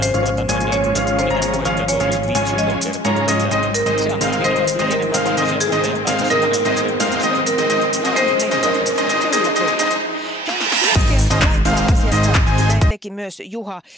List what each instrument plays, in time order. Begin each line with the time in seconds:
Already playing: analog synth bass G#1, string section F3 G#3 C#4, riser
0.02 marimba C5, open hi-hat, shaker
0.14 analog synth bass G#1, supersaw synth G#3 C#4 F4 C#5 F5, grand piano F5, closed hi-hat, shaker
0.26 closed hi-hat, shaker
0.37 closed hi-hat
0.49 analog synth bass G#1, supersaw synth G#3 C#4 F4 C#5 G#5, grand piano G#5, open hi-hat, shaker
0.61 closed hi-hat, shaker
0.72 marimba C#5, closed hi-hat, shaker
0.84 closed hi-hat
0.95 analog synth bass G#1, supersaw synth G#3 C#4 F4 C#5 F5, grand piano F5, open hi-hat, shaker
1.07 closed hi-hat, shaker
1.19 marimba C5, closed hi-hat, shaker
1.30 analog synth bass G#1, supersaw synth G#3 C#4 F4 C#5 A#5, grand piano A#5, closed hi-hat
1.42 open hi-hat, shaker
1.54 closed hi-hat, shaker
1.65 analog synth bass G#1, supersaw synth G#3 C#4 F4 C#5 F5, grand piano F5, closed hi-hat, shaker
1.77 closed hi-hat
1.88 marimba C#5, open hi-hat, shaker
2.00 analog synth bass G#1, supersaw synth G#3 C#4 F4 C#5 F5, grand piano F5, closed hi-hat, shaker
2.12 closed hi-hat, shaker
2.23 closed hi-hat
2.35 analog synth bass G#1, supersaw synth G#3 C#4 F4 C#5 G#5, grand piano G#5, open hi-hat, shaker
2.47 closed hi-hat, shaker
2.58 marimba D#5, closed hi-hat, shaker
2.70 closed hi-hat
2.81 open hi-hat, shaker
2.93 closed hi-hat, shaker
3.05 analog synth bass G#2, supersaw synth G#3 C#4 F4 C#5 A#5, marimba C#5, grand piano A#5, closed hi-hat, shaker
3.16 closed hi-hat
3.28 analog synth bass G#2, supersaw synth G#3 C#4 F4 C#5 D#5, grand piano D#5, open hi-hat, shaker
3.40 closed hi-hat, shaker
3.51 analog synth bass G#1, string section D#3 C4, supersaw synth G#3 C4 D#4 C5 D#5, grand piano D#5, closed hi-hat, shaker
3.63 closed hi-hat
3.74 marimba A#4, open hi-hat, shaker
3.86 analog synth bass G#1, supersaw synth G#3 C4 D#4 C5 D#5, grand piano D#5, closed hi-hat, shaker
3.98 closed hi-hat, shaker
4.09 closed hi-hat
4.21 analog synth bass G#1, supersaw synth G#3 C4 D#4 C5 F5, grand piano F5, open hi-hat, shaker
4.33 closed hi-hat, shaker
4.44 analog synth bass G#1, supersaw synth G#3 C4 D#4 C5 D#5, marimba C5, grand piano D#5, closed hi-hat, shaker
4.56 closed hi-hat
4.67 open hi-hat, shaker
4.79 analog synth bass G#1, supersaw synth G#3 C4 D#4 C5 D#5, grand piano D#5, closed hi-hat, shaker
4.91 marimba A#4, closed hi-hat, shaker
5.02 closed hi-hat
5.14 analog synth bass G#1, supersaw synth G#3 C4 D#4 C5 F5, grand piano F5, open hi-hat, shaker
5.26 closed hi-hat, shaker
5.37 analog synth bass G#1, supersaw synth G#3 C4 D#4 C5 D#5, grand piano D#5, closed hi-hat, shaker
5.49 closed hi-hat
5.60 marimba G#4, open hi-hat, shaker
5.72 analog synth bass G#1, supersaw synth G#3 C4 D#4 C5 D#5, grand piano D#5, closed hi-hat, shaker
5.84 closed hi-hat, shaker
5.95 closed hi-hat
6.07 analog synth bass G#1, supersaw synth G#3 C4 D#4 C5 F5, grand piano F5, open hi-hat, shaker
6.19 closed hi-hat, shaker
6.30 analog synth bass G#1, supersaw synth G#3 C4 D#4 C5 D#5, marimba A#4, grand piano D#5, closed hi-hat, shaker
6.42 closed hi-hat
6.54 open hi-hat, shaker
6.65 analog synth bass G#1, supersaw synth G#3 C4 D#4 C5 D#5, grand piano D#5, closed hi-hat, shaker
6.77 marimba G#4, closed hi-hat, shaker
6.88 closed hi-hat
7.00 analog synth bass G#2, supersaw synth G#3 C4 D#4 C5 F5, grand piano F5, open hi-hat, shaker
7.12 closed hi-hat, shaker
7.23 analog synth bass G#1, string section F3 G#3, supersaw synth G#3 C4 D#4 C5 D#5, grand piano D#5, closed hi-hat, shaker
7.35 closed hi-hat
7.47 marimba A#4, open hi-hat, shaker
7.58 analog synth bass G#1, supersaw synth G#3 C4 D#4 C5 D#5, grand piano D#5, closed hi-hat, shaker
7.70 analog synth bass G#1, supersaw synth G#3 C4 D#4 C5 D#5, grand piano D#5, closed hi-hat, shaker
7.81 closed hi-hat
7.93 open hi-hat, shaker
8.05 analog synth bass G#1, supersaw synth G#3 C4 D#4 C5 D#5, grand piano D#5, closed hi-hat, shaker
8.16 analog synth bass G#1, supersaw synth G#3 C4 D#4 C5 D#5, marimba C5, grand piano D#5, closed hi-hat, shaker
8.28 closed hi-hat
8.40 open hi-hat, shaker
8.51 analog synth bass G#1, supersaw synth G#3 C4 D#4 C5 D#5, grand piano D#5, closed hi-hat, shaker
8.63 analog synth bass G#1, supersaw synth G#3 C4 D#4 C5 D#5, marimba A#4, grand piano D#5, closed hi-hat, shaker
8.74 closed hi-hat
8.86 open hi-hat, shaker
8.98 analog synth bass G#1, supersaw synth G#3 C4 D#4 C5 D#5, grand piano D#5, closed hi-hat, shaker
9.09 analog synth bass G#1, supersaw synth G#3 C4 D#4 C5 D#5, grand piano D#5, closed hi-hat, shaker
9.21 closed hi-hat, shaker
9.33 analog synth bass G#1, supersaw synth G#3 C4 D#4 C5 D#5, marimba G#4, grand piano D#5, open hi-hat, shaker
9.44 closed hi-hat, shaker
9.56 analog synth bass G#1, supersaw synth G#3 C4 D#4 C5 D#5, grand piano D#5, closed hi-hat, shaker
9.68 closed hi-hat, shaker
9.79 analog synth bass G#1, supersaw synth G#3 C4 D#4 C5 D#5, grand piano D#5, open hi-hat, shaker
9.91 closed hi-hat, shaker
10.02 reverse cymbal
10.49 snare
10.61 snare
10.72 snare
10.84 snare
10.95 analog synth bass G#1, supersaw synth G#3 C4 D#4 C5 D#5, grand piano D#5, kick, closed hi-hat, crash, sub drop, shaker
11.07 closed hi-hat, shaker
11.19 open hi-hat
11.30 analog synth bass G#1, supersaw synth G#3 C4 D#4 C5 D#5, grand piano D#5, closed hi-hat, shaker
11.42 kick, clap, closed hi-hat, shaker
11.54 closed hi-hat, shaker
11.65 analog synth bass G#1, supersaw synth G#3 C4 D#4 C5 F5, grand piano F5, open hi-hat
11.77 closed hi-hat, shaker
11.88 kick, closed hi-hat, shaker
12.00 closed hi-hat, shaker
12.12 analog synth bass G#1, supersaw synth G#3 C4 D#4 C5 D#5, grand piano D#5, open hi-hat
12.23 closed hi-hat, shaker
12.35 kick, clap, closed hi-hat, shaker
12.47 analog synth bass G#1, supersaw synth G#3 C4 D#4 C5 G#5, grand piano G#5, closed hi-hat, shaker
12.58 open hi-hat
12.70 closed hi-hat, shaker
12.81 analog synth bass G#1, supersaw synth G#3 C4 D#4 C5 D#5, grand piano D#5, kick, closed hi-hat, shaker